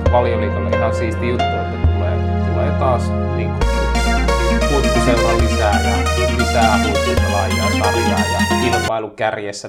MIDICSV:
0, 0, Header, 1, 7, 480
1, 0, Start_track
1, 0, Tempo, 444444
1, 64, Time_signature, 4, 2, 24, 8
1, 9594, End_track
2, 0, Start_track
2, 0, Title_t, "Synth pluck"
2, 0, Program_c, 0, 84
2, 3904, Note_on_c, 0, 85, 88
2, 4140, Note_off_c, 0, 85, 0
2, 4264, Note_on_c, 0, 89, 90
2, 4500, Note_off_c, 0, 89, 0
2, 4624, Note_on_c, 0, 85, 89
2, 4860, Note_off_c, 0, 85, 0
2, 4981, Note_on_c, 0, 87, 77
2, 5140, Note_off_c, 0, 87, 0
2, 5223, Note_on_c, 0, 87, 87
2, 5460, Note_off_c, 0, 87, 0
2, 5581, Note_on_c, 0, 84, 86
2, 5740, Note_off_c, 0, 84, 0
2, 5823, Note_on_c, 0, 87, 91
2, 6060, Note_off_c, 0, 87, 0
2, 6183, Note_on_c, 0, 90, 93
2, 6419, Note_off_c, 0, 90, 0
2, 6545, Note_on_c, 0, 87, 89
2, 6781, Note_off_c, 0, 87, 0
2, 6903, Note_on_c, 0, 89, 84
2, 7061, Note_off_c, 0, 89, 0
2, 7144, Note_on_c, 0, 89, 87
2, 7380, Note_off_c, 0, 89, 0
2, 7505, Note_on_c, 0, 85, 78
2, 7662, Note_off_c, 0, 85, 0
2, 7745, Note_on_c, 0, 92, 97
2, 7980, Note_off_c, 0, 92, 0
2, 8106, Note_on_c, 0, 96, 86
2, 8341, Note_off_c, 0, 96, 0
2, 8465, Note_on_c, 0, 92, 92
2, 8700, Note_off_c, 0, 92, 0
2, 8825, Note_on_c, 0, 94, 77
2, 8982, Note_off_c, 0, 94, 0
2, 9064, Note_on_c, 0, 94, 86
2, 9300, Note_off_c, 0, 94, 0
2, 9423, Note_on_c, 0, 90, 83
2, 9581, Note_off_c, 0, 90, 0
2, 9594, End_track
3, 0, Start_track
3, 0, Title_t, "Supersaw synth"
3, 0, Program_c, 1, 81
3, 3904, Note_on_c, 1, 73, 94
3, 4140, Note_off_c, 1, 73, 0
3, 4263, Note_on_c, 1, 77, 91
3, 4499, Note_off_c, 1, 77, 0
3, 4622, Note_on_c, 1, 73, 83
3, 4859, Note_off_c, 1, 73, 0
3, 4983, Note_on_c, 1, 75, 83
3, 5141, Note_off_c, 1, 75, 0
3, 5223, Note_on_c, 1, 75, 90
3, 5459, Note_off_c, 1, 75, 0
3, 5583, Note_on_c, 1, 72, 89
3, 5741, Note_off_c, 1, 72, 0
3, 5823, Note_on_c, 1, 75, 95
3, 6059, Note_off_c, 1, 75, 0
3, 6182, Note_on_c, 1, 78, 90
3, 6419, Note_off_c, 1, 78, 0
3, 6543, Note_on_c, 1, 75, 87
3, 6779, Note_off_c, 1, 75, 0
3, 6904, Note_on_c, 1, 77, 88
3, 7061, Note_off_c, 1, 77, 0
3, 7144, Note_on_c, 1, 77, 89
3, 7380, Note_off_c, 1, 77, 0
3, 7503, Note_on_c, 1, 73, 88
3, 7661, Note_off_c, 1, 73, 0
3, 7744, Note_on_c, 1, 80, 97
3, 7980, Note_off_c, 1, 80, 0
3, 8103, Note_on_c, 1, 84, 93
3, 8339, Note_off_c, 1, 84, 0
3, 8464, Note_on_c, 1, 80, 90
3, 8700, Note_off_c, 1, 80, 0
3, 8825, Note_on_c, 1, 82, 88
3, 8982, Note_off_c, 1, 82, 0
3, 9064, Note_on_c, 1, 82, 93
3, 9300, Note_off_c, 1, 82, 0
3, 9423, Note_on_c, 1, 78, 89
3, 9581, Note_off_c, 1, 78, 0
3, 9594, End_track
4, 0, Start_track
4, 0, Title_t, "Felt piano"
4, 0, Program_c, 2, 0
4, 62, Note_on_c, 2, 72, 89
4, 687, Note_off_c, 2, 72, 0
4, 782, Note_on_c, 2, 72, 77
4, 1407, Note_off_c, 2, 72, 0
4, 1504, Note_on_c, 2, 77, 84
4, 3808, Note_off_c, 2, 77, 0
4, 3901, Note_on_c, 2, 70, 91
4, 4527, Note_off_c, 2, 70, 0
4, 4623, Note_on_c, 2, 70, 80
4, 5248, Note_off_c, 2, 70, 0
4, 5344, Note_on_c, 2, 65, 81
4, 7648, Note_off_c, 2, 65, 0
4, 7745, Note_on_c, 2, 72, 89
4, 8369, Note_off_c, 2, 72, 0
4, 8464, Note_on_c, 2, 70, 80
4, 9088, Note_off_c, 2, 70, 0
4, 9184, Note_on_c, 2, 65, 89
4, 9594, Note_off_c, 2, 65, 0
4, 9594, End_track
5, 0, Start_track
5, 0, Title_t, "Acid bass"
5, 0, Program_c, 3, 38
5, 3903, Note_on_c, 3, 58, 74
5, 3981, Note_off_c, 3, 58, 0
5, 4024, Note_on_c, 3, 58, 75
5, 4070, Note_off_c, 3, 58, 0
5, 4263, Note_on_c, 3, 58, 96
5, 4310, Note_off_c, 3, 58, 0
5, 4384, Note_on_c, 3, 58, 75
5, 4498, Note_off_c, 3, 58, 0
5, 4503, Note_on_c, 3, 60, 96
5, 4581, Note_off_c, 3, 60, 0
5, 4743, Note_on_c, 3, 65, 68
5, 4821, Note_off_c, 3, 65, 0
5, 4862, Note_on_c, 3, 58, 76
5, 4940, Note_off_c, 3, 58, 0
5, 4982, Note_on_c, 3, 58, 74
5, 5030, Note_off_c, 3, 58, 0
5, 5223, Note_on_c, 3, 58, 95
5, 5270, Note_off_c, 3, 58, 0
5, 5343, Note_on_c, 3, 58, 77
5, 5458, Note_off_c, 3, 58, 0
5, 5463, Note_on_c, 3, 60, 94
5, 5541, Note_off_c, 3, 60, 0
5, 5703, Note_on_c, 3, 65, 67
5, 5781, Note_off_c, 3, 65, 0
5, 5823, Note_on_c, 3, 58, 79
5, 5901, Note_off_c, 3, 58, 0
5, 5944, Note_on_c, 3, 58, 74
5, 5990, Note_off_c, 3, 58, 0
5, 6184, Note_on_c, 3, 58, 102
5, 6231, Note_off_c, 3, 58, 0
5, 6304, Note_on_c, 3, 58, 75
5, 6418, Note_off_c, 3, 58, 0
5, 6424, Note_on_c, 3, 60, 97
5, 6501, Note_off_c, 3, 60, 0
5, 6663, Note_on_c, 3, 66, 68
5, 6741, Note_off_c, 3, 66, 0
5, 6783, Note_on_c, 3, 58, 78
5, 6861, Note_off_c, 3, 58, 0
5, 6904, Note_on_c, 3, 58, 74
5, 6950, Note_off_c, 3, 58, 0
5, 7144, Note_on_c, 3, 58, 95
5, 7190, Note_off_c, 3, 58, 0
5, 7264, Note_on_c, 3, 58, 77
5, 7378, Note_off_c, 3, 58, 0
5, 7384, Note_on_c, 3, 60, 95
5, 7461, Note_off_c, 3, 60, 0
5, 7624, Note_on_c, 3, 66, 69
5, 7701, Note_off_c, 3, 66, 0
5, 7743, Note_on_c, 3, 56, 79
5, 7821, Note_off_c, 3, 56, 0
5, 7864, Note_on_c, 3, 56, 76
5, 7910, Note_off_c, 3, 56, 0
5, 8104, Note_on_c, 3, 56, 99
5, 8150, Note_off_c, 3, 56, 0
5, 8225, Note_on_c, 3, 56, 77
5, 8338, Note_off_c, 3, 56, 0
5, 8343, Note_on_c, 3, 60, 101
5, 8421, Note_off_c, 3, 60, 0
5, 8584, Note_on_c, 3, 65, 68
5, 8661, Note_off_c, 3, 65, 0
5, 8703, Note_on_c, 3, 56, 77
5, 8781, Note_off_c, 3, 56, 0
5, 8824, Note_on_c, 3, 56, 71
5, 8870, Note_off_c, 3, 56, 0
5, 9063, Note_on_c, 3, 56, 102
5, 9110, Note_off_c, 3, 56, 0
5, 9184, Note_on_c, 3, 56, 78
5, 9298, Note_off_c, 3, 56, 0
5, 9303, Note_on_c, 3, 60, 97
5, 9381, Note_off_c, 3, 60, 0
5, 9542, Note_on_c, 3, 65, 72
5, 9594, Note_off_c, 3, 65, 0
5, 9594, End_track
6, 0, Start_track
6, 0, Title_t, "Ambient pad"
6, 0, Program_c, 4, 92
6, 64, Note_on_c, 4, 48, 79
6, 64, Note_on_c, 4, 53, 74
6, 64, Note_on_c, 4, 65, 71
6, 65, Note_on_c, 4, 56, 74
6, 65, Note_on_c, 4, 68, 89
6, 1965, Note_off_c, 4, 48, 0
6, 1965, Note_off_c, 4, 65, 0
6, 1984, Note_on_c, 4, 49, 75
6, 1984, Note_on_c, 4, 65, 73
6, 3866, Note_off_c, 4, 56, 0
6, 3866, Note_off_c, 4, 68, 0
6, 3885, Note_off_c, 4, 65, 0
6, 3902, Note_on_c, 4, 58, 76
6, 3902, Note_on_c, 4, 70, 86
6, 3904, Note_on_c, 4, 65, 71
6, 5781, Note_off_c, 4, 53, 0
6, 5786, Note_off_c, 4, 49, 0
6, 5805, Note_off_c, 4, 65, 0
6, 5824, Note_on_c, 4, 51, 80
6, 5824, Note_on_c, 4, 54, 73
6, 7705, Note_off_c, 4, 58, 0
6, 7705, Note_off_c, 4, 70, 0
6, 7725, Note_off_c, 4, 51, 0
6, 7725, Note_off_c, 4, 54, 0
6, 7744, Note_on_c, 4, 65, 73
6, 7745, Note_on_c, 4, 53, 73
6, 7745, Note_on_c, 4, 56, 76
6, 7745, Note_on_c, 4, 68, 90
6, 7746, Note_on_c, 4, 48, 83
6, 9594, Note_off_c, 4, 48, 0
6, 9594, Note_off_c, 4, 53, 0
6, 9594, Note_off_c, 4, 56, 0
6, 9594, Note_off_c, 4, 65, 0
6, 9594, Note_off_c, 4, 68, 0
6, 9594, End_track
7, 0, Start_track
7, 0, Title_t, "Analog synth bass"
7, 0, Program_c, 5, 38
7, 63, Note_on_c, 5, 41, 79
7, 1959, Note_off_c, 5, 41, 0
7, 1982, Note_on_c, 5, 41, 83
7, 3879, Note_off_c, 5, 41, 0
7, 3903, Note_on_c, 5, 34, 85
7, 5799, Note_off_c, 5, 34, 0
7, 5823, Note_on_c, 5, 39, 81
7, 7720, Note_off_c, 5, 39, 0
7, 7744, Note_on_c, 5, 41, 81
7, 9594, Note_off_c, 5, 41, 0
7, 9594, End_track
0, 0, End_of_file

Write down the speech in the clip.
kuin valioliikalle ihan siisti juttu, että tulee, tulee taas niin kuin yksi huippuseura lisää ja lisää huippupelaajia sarjaa ja kilpailukärjessä